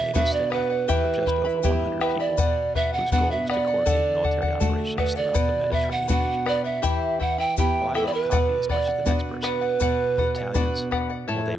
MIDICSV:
0, 0, Header, 1, 6, 480
1, 0, Start_track
1, 0, Key_signature, 2, "minor"
1, 0, Tempo, 742574
1, 575, Time_signature, 2, 2, 24, 8
1, 7467, End_track
2, 0, Start_track
2, 0, Title_t, "Pan flute"
2, 0, Program_c, 0, 75
2, 0, Note_on_c, 0, 76, 83
2, 91, Note_off_c, 0, 76, 0
2, 95, Note_on_c, 0, 76, 86
2, 217, Note_on_c, 0, 74, 82
2, 227, Note_off_c, 0, 76, 0
2, 340, Note_on_c, 0, 71, 99
2, 349, Note_off_c, 0, 74, 0
2, 1097, Note_off_c, 0, 71, 0
2, 1299, Note_on_c, 0, 71, 77
2, 1410, Note_off_c, 0, 71, 0
2, 1421, Note_on_c, 0, 74, 83
2, 1781, Note_on_c, 0, 76, 91
2, 1790, Note_off_c, 0, 74, 0
2, 1897, Note_on_c, 0, 78, 84
2, 1907, Note_off_c, 0, 76, 0
2, 2012, Note_off_c, 0, 78, 0
2, 2016, Note_on_c, 0, 78, 97
2, 2141, Note_on_c, 0, 76, 82
2, 2151, Note_off_c, 0, 78, 0
2, 2257, Note_off_c, 0, 76, 0
2, 2260, Note_on_c, 0, 74, 103
2, 3020, Note_off_c, 0, 74, 0
2, 3220, Note_on_c, 0, 71, 80
2, 3341, Note_on_c, 0, 74, 84
2, 3351, Note_off_c, 0, 71, 0
2, 3704, Note_on_c, 0, 76, 93
2, 3714, Note_off_c, 0, 74, 0
2, 3821, Note_off_c, 0, 76, 0
2, 3824, Note_on_c, 0, 78, 85
2, 3932, Note_off_c, 0, 78, 0
2, 3947, Note_on_c, 0, 78, 95
2, 4189, Note_on_c, 0, 74, 87
2, 4199, Note_off_c, 0, 78, 0
2, 4294, Note_off_c, 0, 74, 0
2, 4297, Note_on_c, 0, 76, 85
2, 4632, Note_off_c, 0, 76, 0
2, 4662, Note_on_c, 0, 78, 93
2, 4780, Note_on_c, 0, 79, 93
2, 4790, Note_off_c, 0, 78, 0
2, 4898, Note_off_c, 0, 79, 0
2, 4902, Note_on_c, 0, 79, 96
2, 5140, Note_on_c, 0, 69, 84
2, 5150, Note_off_c, 0, 79, 0
2, 5211, Note_off_c, 0, 69, 0
2, 5214, Note_on_c, 0, 74, 69
2, 5264, Note_on_c, 0, 71, 83
2, 5274, Note_off_c, 0, 74, 0
2, 5627, Note_on_c, 0, 74, 88
2, 5637, Note_off_c, 0, 71, 0
2, 5928, Note_off_c, 0, 74, 0
2, 6101, Note_on_c, 0, 71, 95
2, 7034, Note_off_c, 0, 71, 0
2, 7467, End_track
3, 0, Start_track
3, 0, Title_t, "Charango"
3, 0, Program_c, 1, 24
3, 0, Note_on_c, 1, 74, 37
3, 0, Note_on_c, 1, 78, 49
3, 84, Note_off_c, 1, 74, 0
3, 87, Note_on_c, 1, 71, 60
3, 89, Note_off_c, 1, 78, 0
3, 92, Note_on_c, 1, 74, 60
3, 97, Note_on_c, 1, 78, 59
3, 315, Note_off_c, 1, 71, 0
3, 323, Note_off_c, 1, 74, 0
3, 323, Note_on_c, 1, 71, 62
3, 326, Note_off_c, 1, 78, 0
3, 331, Note_on_c, 1, 74, 60
3, 334, Note_on_c, 1, 78, 69
3, 444, Note_off_c, 1, 78, 0
3, 449, Note_off_c, 1, 71, 0
3, 452, Note_on_c, 1, 78, 56
3, 453, Note_off_c, 1, 74, 0
3, 460, Note_on_c, 1, 74, 45
3, 566, Note_off_c, 1, 74, 0
3, 568, Note_off_c, 1, 78, 0
3, 569, Note_on_c, 1, 67, 75
3, 571, Note_on_c, 1, 79, 91
3, 572, Note_on_c, 1, 64, 90
3, 574, Note_on_c, 1, 76, 90
3, 578, Note_on_c, 1, 83, 84
3, 807, Note_off_c, 1, 79, 0
3, 812, Note_off_c, 1, 64, 0
3, 813, Note_off_c, 1, 67, 0
3, 813, Note_off_c, 1, 76, 0
3, 815, Note_on_c, 1, 79, 52
3, 817, Note_off_c, 1, 83, 0
3, 820, Note_on_c, 1, 64, 58
3, 821, Note_on_c, 1, 76, 61
3, 824, Note_on_c, 1, 83, 61
3, 927, Note_off_c, 1, 83, 0
3, 935, Note_off_c, 1, 76, 0
3, 935, Note_off_c, 1, 79, 0
3, 935, Note_on_c, 1, 83, 60
3, 938, Note_off_c, 1, 64, 0
3, 942, Note_on_c, 1, 76, 45
3, 945, Note_on_c, 1, 64, 49
3, 1052, Note_off_c, 1, 64, 0
3, 1055, Note_on_c, 1, 79, 61
3, 1056, Note_off_c, 1, 76, 0
3, 1056, Note_off_c, 1, 83, 0
3, 1059, Note_on_c, 1, 64, 69
3, 1064, Note_on_c, 1, 76, 71
3, 1066, Note_on_c, 1, 83, 73
3, 1290, Note_off_c, 1, 79, 0
3, 1295, Note_off_c, 1, 64, 0
3, 1297, Note_off_c, 1, 76, 0
3, 1298, Note_on_c, 1, 79, 65
3, 1301, Note_off_c, 1, 83, 0
3, 1303, Note_on_c, 1, 64, 65
3, 1304, Note_on_c, 1, 76, 65
3, 1310, Note_on_c, 1, 83, 72
3, 1413, Note_off_c, 1, 83, 0
3, 1417, Note_off_c, 1, 79, 0
3, 1418, Note_off_c, 1, 76, 0
3, 1420, Note_off_c, 1, 64, 0
3, 1421, Note_on_c, 1, 83, 50
3, 1425, Note_on_c, 1, 76, 45
3, 1428, Note_on_c, 1, 64, 45
3, 1534, Note_off_c, 1, 64, 0
3, 1536, Note_on_c, 1, 71, 77
3, 1539, Note_off_c, 1, 83, 0
3, 1540, Note_on_c, 1, 74, 81
3, 1541, Note_off_c, 1, 76, 0
3, 1544, Note_on_c, 1, 78, 85
3, 1773, Note_off_c, 1, 71, 0
3, 1779, Note_off_c, 1, 74, 0
3, 1780, Note_on_c, 1, 71, 62
3, 1781, Note_off_c, 1, 78, 0
3, 1786, Note_on_c, 1, 74, 58
3, 1788, Note_on_c, 1, 78, 72
3, 1891, Note_off_c, 1, 78, 0
3, 1899, Note_off_c, 1, 71, 0
3, 1899, Note_on_c, 1, 78, 51
3, 1902, Note_off_c, 1, 74, 0
3, 1910, Note_on_c, 1, 74, 38
3, 2015, Note_off_c, 1, 74, 0
3, 2016, Note_off_c, 1, 78, 0
3, 2018, Note_on_c, 1, 71, 61
3, 2022, Note_on_c, 1, 74, 61
3, 2023, Note_on_c, 1, 78, 66
3, 2251, Note_off_c, 1, 71, 0
3, 2253, Note_off_c, 1, 74, 0
3, 2259, Note_on_c, 1, 71, 69
3, 2261, Note_off_c, 1, 78, 0
3, 2261, Note_on_c, 1, 74, 63
3, 2267, Note_on_c, 1, 78, 70
3, 2367, Note_off_c, 1, 78, 0
3, 2375, Note_on_c, 1, 78, 57
3, 2377, Note_off_c, 1, 74, 0
3, 2378, Note_off_c, 1, 71, 0
3, 2385, Note_on_c, 1, 74, 43
3, 2488, Note_off_c, 1, 74, 0
3, 2491, Note_off_c, 1, 78, 0
3, 2493, Note_on_c, 1, 69, 82
3, 2496, Note_on_c, 1, 74, 76
3, 2499, Note_on_c, 1, 78, 86
3, 2725, Note_off_c, 1, 69, 0
3, 2731, Note_off_c, 1, 74, 0
3, 2733, Note_on_c, 1, 69, 50
3, 2735, Note_off_c, 1, 78, 0
3, 2739, Note_on_c, 1, 74, 60
3, 2743, Note_on_c, 1, 78, 65
3, 2847, Note_off_c, 1, 78, 0
3, 2853, Note_off_c, 1, 74, 0
3, 2854, Note_on_c, 1, 78, 60
3, 2855, Note_off_c, 1, 69, 0
3, 2861, Note_on_c, 1, 74, 48
3, 2973, Note_off_c, 1, 74, 0
3, 2974, Note_on_c, 1, 69, 69
3, 2976, Note_off_c, 1, 78, 0
3, 2981, Note_on_c, 1, 74, 66
3, 2984, Note_on_c, 1, 78, 67
3, 3208, Note_off_c, 1, 69, 0
3, 3212, Note_off_c, 1, 74, 0
3, 3215, Note_on_c, 1, 69, 54
3, 3218, Note_off_c, 1, 78, 0
3, 3220, Note_on_c, 1, 74, 66
3, 3226, Note_on_c, 1, 78, 67
3, 3326, Note_off_c, 1, 78, 0
3, 3333, Note_off_c, 1, 74, 0
3, 3333, Note_on_c, 1, 78, 52
3, 3336, Note_off_c, 1, 69, 0
3, 3341, Note_on_c, 1, 74, 40
3, 3448, Note_off_c, 1, 74, 0
3, 3450, Note_off_c, 1, 78, 0
3, 3453, Note_on_c, 1, 71, 75
3, 3455, Note_on_c, 1, 74, 83
3, 3458, Note_on_c, 1, 78, 87
3, 3686, Note_off_c, 1, 71, 0
3, 3691, Note_off_c, 1, 74, 0
3, 3693, Note_off_c, 1, 78, 0
3, 3694, Note_on_c, 1, 71, 58
3, 3699, Note_on_c, 1, 74, 56
3, 3701, Note_on_c, 1, 78, 65
3, 3801, Note_off_c, 1, 78, 0
3, 3806, Note_off_c, 1, 74, 0
3, 3809, Note_on_c, 1, 78, 54
3, 3814, Note_on_c, 1, 74, 44
3, 3816, Note_off_c, 1, 71, 0
3, 3925, Note_off_c, 1, 74, 0
3, 3928, Note_on_c, 1, 71, 58
3, 3931, Note_off_c, 1, 78, 0
3, 3932, Note_on_c, 1, 74, 60
3, 3938, Note_on_c, 1, 78, 67
3, 4165, Note_off_c, 1, 71, 0
3, 4170, Note_off_c, 1, 74, 0
3, 4173, Note_on_c, 1, 71, 66
3, 4175, Note_off_c, 1, 78, 0
3, 4178, Note_on_c, 1, 74, 64
3, 4182, Note_on_c, 1, 78, 71
3, 4285, Note_off_c, 1, 78, 0
3, 4290, Note_off_c, 1, 74, 0
3, 4293, Note_on_c, 1, 78, 56
3, 4295, Note_off_c, 1, 71, 0
3, 4298, Note_on_c, 1, 74, 48
3, 4406, Note_off_c, 1, 74, 0
3, 4409, Note_off_c, 1, 78, 0
3, 4409, Note_on_c, 1, 67, 78
3, 4412, Note_on_c, 1, 79, 79
3, 4413, Note_on_c, 1, 64, 85
3, 4414, Note_on_c, 1, 83, 89
3, 4415, Note_on_c, 1, 76, 81
3, 4644, Note_off_c, 1, 79, 0
3, 4648, Note_off_c, 1, 64, 0
3, 4649, Note_off_c, 1, 76, 0
3, 4652, Note_off_c, 1, 67, 0
3, 4652, Note_on_c, 1, 79, 58
3, 4653, Note_off_c, 1, 83, 0
3, 4656, Note_on_c, 1, 64, 60
3, 4657, Note_on_c, 1, 76, 56
3, 4661, Note_on_c, 1, 83, 55
3, 4765, Note_off_c, 1, 83, 0
3, 4772, Note_off_c, 1, 76, 0
3, 4772, Note_on_c, 1, 83, 49
3, 4774, Note_off_c, 1, 64, 0
3, 4774, Note_off_c, 1, 79, 0
3, 4780, Note_on_c, 1, 76, 42
3, 4781, Note_on_c, 1, 64, 39
3, 4893, Note_off_c, 1, 64, 0
3, 4894, Note_off_c, 1, 76, 0
3, 4894, Note_off_c, 1, 83, 0
3, 4898, Note_on_c, 1, 79, 57
3, 4900, Note_on_c, 1, 64, 61
3, 4902, Note_on_c, 1, 76, 54
3, 4908, Note_on_c, 1, 83, 67
3, 5126, Note_off_c, 1, 79, 0
3, 5129, Note_off_c, 1, 64, 0
3, 5133, Note_off_c, 1, 76, 0
3, 5134, Note_on_c, 1, 79, 61
3, 5135, Note_off_c, 1, 83, 0
3, 5137, Note_on_c, 1, 64, 59
3, 5141, Note_on_c, 1, 76, 68
3, 5143, Note_on_c, 1, 83, 67
3, 5243, Note_off_c, 1, 83, 0
3, 5248, Note_off_c, 1, 76, 0
3, 5250, Note_off_c, 1, 64, 0
3, 5251, Note_on_c, 1, 83, 51
3, 5255, Note_off_c, 1, 79, 0
3, 5256, Note_on_c, 1, 76, 45
3, 5258, Note_on_c, 1, 64, 45
3, 5369, Note_off_c, 1, 64, 0
3, 5372, Note_on_c, 1, 71, 85
3, 5373, Note_off_c, 1, 83, 0
3, 5375, Note_on_c, 1, 74, 85
3, 5376, Note_off_c, 1, 76, 0
3, 5380, Note_on_c, 1, 78, 94
3, 5609, Note_off_c, 1, 71, 0
3, 5612, Note_off_c, 1, 74, 0
3, 5617, Note_on_c, 1, 71, 52
3, 5618, Note_off_c, 1, 78, 0
3, 5620, Note_on_c, 1, 74, 68
3, 5628, Note_on_c, 1, 78, 63
3, 5728, Note_off_c, 1, 78, 0
3, 5736, Note_off_c, 1, 71, 0
3, 5736, Note_on_c, 1, 78, 54
3, 5738, Note_off_c, 1, 74, 0
3, 5745, Note_on_c, 1, 74, 40
3, 5851, Note_off_c, 1, 74, 0
3, 5854, Note_off_c, 1, 78, 0
3, 5854, Note_on_c, 1, 71, 54
3, 5859, Note_on_c, 1, 74, 72
3, 5862, Note_on_c, 1, 78, 63
3, 6085, Note_off_c, 1, 71, 0
3, 6091, Note_off_c, 1, 74, 0
3, 6093, Note_on_c, 1, 71, 65
3, 6094, Note_off_c, 1, 78, 0
3, 6099, Note_on_c, 1, 74, 59
3, 6101, Note_on_c, 1, 78, 67
3, 6205, Note_off_c, 1, 78, 0
3, 6212, Note_off_c, 1, 74, 0
3, 6213, Note_on_c, 1, 78, 56
3, 6214, Note_off_c, 1, 71, 0
3, 6220, Note_on_c, 1, 74, 45
3, 6334, Note_off_c, 1, 78, 0
3, 6335, Note_off_c, 1, 74, 0
3, 6336, Note_on_c, 1, 71, 75
3, 6342, Note_on_c, 1, 74, 84
3, 6345, Note_on_c, 1, 78, 90
3, 6572, Note_off_c, 1, 71, 0
3, 6575, Note_off_c, 1, 74, 0
3, 6578, Note_off_c, 1, 78, 0
3, 6579, Note_on_c, 1, 71, 60
3, 6582, Note_on_c, 1, 74, 54
3, 6586, Note_on_c, 1, 78, 65
3, 6688, Note_off_c, 1, 78, 0
3, 6696, Note_on_c, 1, 78, 59
3, 6697, Note_off_c, 1, 74, 0
3, 6698, Note_off_c, 1, 71, 0
3, 6705, Note_on_c, 1, 74, 46
3, 6811, Note_off_c, 1, 74, 0
3, 6815, Note_on_c, 1, 71, 63
3, 6816, Note_off_c, 1, 78, 0
3, 6819, Note_on_c, 1, 74, 75
3, 6824, Note_on_c, 1, 78, 68
3, 7045, Note_off_c, 1, 71, 0
3, 7049, Note_off_c, 1, 74, 0
3, 7053, Note_off_c, 1, 78, 0
3, 7053, Note_on_c, 1, 71, 64
3, 7056, Note_on_c, 1, 74, 66
3, 7060, Note_on_c, 1, 78, 74
3, 7164, Note_off_c, 1, 78, 0
3, 7169, Note_off_c, 1, 74, 0
3, 7172, Note_on_c, 1, 78, 60
3, 7175, Note_off_c, 1, 71, 0
3, 7176, Note_on_c, 1, 74, 46
3, 7287, Note_off_c, 1, 74, 0
3, 7289, Note_on_c, 1, 73, 75
3, 7289, Note_on_c, 1, 76, 76
3, 7290, Note_on_c, 1, 64, 72
3, 7292, Note_off_c, 1, 78, 0
3, 7295, Note_on_c, 1, 69, 83
3, 7295, Note_on_c, 1, 81, 83
3, 7467, Note_off_c, 1, 64, 0
3, 7467, Note_off_c, 1, 69, 0
3, 7467, Note_off_c, 1, 73, 0
3, 7467, Note_off_c, 1, 76, 0
3, 7467, Note_off_c, 1, 81, 0
3, 7467, End_track
4, 0, Start_track
4, 0, Title_t, "Nylon-string guitar"
4, 0, Program_c, 2, 24
4, 0, Note_on_c, 2, 47, 66
4, 96, Note_on_c, 2, 59, 49
4, 99, Note_on_c, 2, 62, 44
4, 102, Note_on_c, 2, 66, 53
4, 552, Note_off_c, 2, 47, 0
4, 562, Note_off_c, 2, 59, 0
4, 564, Note_off_c, 2, 62, 0
4, 564, Note_off_c, 2, 66, 0
4, 576, Note_on_c, 2, 52, 59
4, 1057, Note_on_c, 2, 59, 47
4, 1061, Note_on_c, 2, 64, 43
4, 1064, Note_on_c, 2, 67, 56
4, 1511, Note_off_c, 2, 52, 0
4, 1523, Note_off_c, 2, 59, 0
4, 1525, Note_off_c, 2, 64, 0
4, 1526, Note_off_c, 2, 67, 0
4, 1538, Note_on_c, 2, 47, 62
4, 2019, Note_on_c, 2, 59, 52
4, 2022, Note_on_c, 2, 62, 46
4, 2026, Note_on_c, 2, 66, 55
4, 2472, Note_off_c, 2, 47, 0
4, 2484, Note_off_c, 2, 59, 0
4, 2486, Note_off_c, 2, 62, 0
4, 2487, Note_off_c, 2, 66, 0
4, 2497, Note_on_c, 2, 50, 64
4, 2978, Note_on_c, 2, 57, 45
4, 2981, Note_on_c, 2, 62, 41
4, 2985, Note_on_c, 2, 66, 49
4, 3431, Note_off_c, 2, 50, 0
4, 3443, Note_off_c, 2, 57, 0
4, 3445, Note_off_c, 2, 62, 0
4, 3446, Note_off_c, 2, 66, 0
4, 3457, Note_on_c, 2, 47, 58
4, 3937, Note_on_c, 2, 59, 46
4, 3940, Note_on_c, 2, 62, 41
4, 3943, Note_on_c, 2, 66, 52
4, 4391, Note_off_c, 2, 47, 0
4, 4402, Note_off_c, 2, 59, 0
4, 4404, Note_off_c, 2, 62, 0
4, 4405, Note_off_c, 2, 66, 0
4, 4421, Note_on_c, 2, 52, 57
4, 4898, Note_on_c, 2, 59, 47
4, 4901, Note_on_c, 2, 64, 42
4, 4903, Note_on_c, 2, 67, 55
4, 5352, Note_off_c, 2, 52, 0
4, 5362, Note_off_c, 2, 59, 0
4, 5363, Note_off_c, 2, 64, 0
4, 5365, Note_off_c, 2, 67, 0
4, 5382, Note_on_c, 2, 47, 59
4, 5853, Note_on_c, 2, 59, 47
4, 5856, Note_on_c, 2, 62, 43
4, 5859, Note_on_c, 2, 66, 51
4, 6313, Note_off_c, 2, 47, 0
4, 6320, Note_off_c, 2, 59, 0
4, 6321, Note_off_c, 2, 62, 0
4, 6323, Note_off_c, 2, 66, 0
4, 6338, Note_on_c, 2, 47, 57
4, 6814, Note_on_c, 2, 59, 45
4, 6819, Note_on_c, 2, 62, 45
4, 6821, Note_on_c, 2, 66, 48
4, 7273, Note_off_c, 2, 47, 0
4, 7282, Note_off_c, 2, 59, 0
4, 7283, Note_off_c, 2, 62, 0
4, 7286, Note_off_c, 2, 66, 0
4, 7295, Note_on_c, 2, 45, 47
4, 7467, Note_off_c, 2, 45, 0
4, 7467, End_track
5, 0, Start_track
5, 0, Title_t, "Bombo"
5, 99, Note_on_c, 9, 43, 64
5, 163, Note_off_c, 9, 43, 0
5, 336, Note_on_c, 9, 37, 46
5, 400, Note_off_c, 9, 37, 0
5, 577, Note_on_c, 9, 43, 65
5, 642, Note_off_c, 9, 43, 0
5, 819, Note_on_c, 9, 43, 54
5, 883, Note_off_c, 9, 43, 0
5, 1062, Note_on_c, 9, 43, 69
5, 1127, Note_off_c, 9, 43, 0
5, 1302, Note_on_c, 9, 37, 54
5, 1367, Note_off_c, 9, 37, 0
5, 1539, Note_on_c, 9, 43, 79
5, 1603, Note_off_c, 9, 43, 0
5, 1780, Note_on_c, 9, 43, 61
5, 1845, Note_off_c, 9, 43, 0
5, 2016, Note_on_c, 9, 43, 75
5, 2080, Note_off_c, 9, 43, 0
5, 2260, Note_on_c, 9, 37, 55
5, 2324, Note_off_c, 9, 37, 0
5, 2499, Note_on_c, 9, 43, 67
5, 2563, Note_off_c, 9, 43, 0
5, 2742, Note_on_c, 9, 43, 58
5, 2807, Note_off_c, 9, 43, 0
5, 2862, Note_on_c, 9, 43, 53
5, 2927, Note_off_c, 9, 43, 0
5, 2982, Note_on_c, 9, 43, 72
5, 3046, Note_off_c, 9, 43, 0
5, 3220, Note_on_c, 9, 37, 47
5, 3220, Note_on_c, 9, 43, 51
5, 3284, Note_off_c, 9, 37, 0
5, 3284, Note_off_c, 9, 43, 0
5, 3459, Note_on_c, 9, 43, 75
5, 3523, Note_off_c, 9, 43, 0
5, 3699, Note_on_c, 9, 43, 60
5, 3764, Note_off_c, 9, 43, 0
5, 3939, Note_on_c, 9, 43, 67
5, 4003, Note_off_c, 9, 43, 0
5, 4179, Note_on_c, 9, 37, 50
5, 4243, Note_off_c, 9, 37, 0
5, 4420, Note_on_c, 9, 43, 64
5, 4484, Note_off_c, 9, 43, 0
5, 4661, Note_on_c, 9, 43, 54
5, 4726, Note_off_c, 9, 43, 0
5, 4899, Note_on_c, 9, 43, 68
5, 4963, Note_off_c, 9, 43, 0
5, 5140, Note_on_c, 9, 37, 48
5, 5205, Note_off_c, 9, 37, 0
5, 5381, Note_on_c, 9, 43, 78
5, 5445, Note_off_c, 9, 43, 0
5, 5621, Note_on_c, 9, 43, 54
5, 5686, Note_off_c, 9, 43, 0
5, 5860, Note_on_c, 9, 43, 58
5, 5924, Note_off_c, 9, 43, 0
5, 6102, Note_on_c, 9, 37, 37
5, 6167, Note_off_c, 9, 37, 0
5, 6340, Note_on_c, 9, 43, 54
5, 6404, Note_off_c, 9, 43, 0
5, 6579, Note_on_c, 9, 43, 54
5, 6644, Note_off_c, 9, 43, 0
5, 6819, Note_on_c, 9, 43, 60
5, 6884, Note_off_c, 9, 43, 0
5, 7060, Note_on_c, 9, 37, 47
5, 7060, Note_on_c, 9, 43, 43
5, 7125, Note_off_c, 9, 37, 0
5, 7125, Note_off_c, 9, 43, 0
5, 7467, End_track
6, 0, Start_track
6, 0, Title_t, "Drums"
6, 94, Note_on_c, 9, 82, 81
6, 158, Note_off_c, 9, 82, 0
6, 572, Note_on_c, 9, 82, 92
6, 636, Note_off_c, 9, 82, 0
6, 1053, Note_on_c, 9, 82, 83
6, 1118, Note_off_c, 9, 82, 0
6, 1536, Note_on_c, 9, 82, 105
6, 1600, Note_off_c, 9, 82, 0
6, 2016, Note_on_c, 9, 82, 84
6, 2081, Note_off_c, 9, 82, 0
6, 2496, Note_on_c, 9, 82, 92
6, 2561, Note_off_c, 9, 82, 0
6, 2978, Note_on_c, 9, 82, 98
6, 3043, Note_off_c, 9, 82, 0
6, 3456, Note_on_c, 9, 82, 113
6, 3520, Note_off_c, 9, 82, 0
6, 3934, Note_on_c, 9, 82, 99
6, 3999, Note_off_c, 9, 82, 0
6, 4416, Note_on_c, 9, 82, 110
6, 4481, Note_off_c, 9, 82, 0
6, 4894, Note_on_c, 9, 82, 97
6, 4958, Note_off_c, 9, 82, 0
6, 5373, Note_on_c, 9, 82, 90
6, 5437, Note_off_c, 9, 82, 0
6, 5856, Note_on_c, 9, 82, 83
6, 5920, Note_off_c, 9, 82, 0
6, 6335, Note_on_c, 9, 82, 94
6, 6400, Note_off_c, 9, 82, 0
6, 6816, Note_on_c, 9, 82, 82
6, 6881, Note_off_c, 9, 82, 0
6, 7467, End_track
0, 0, End_of_file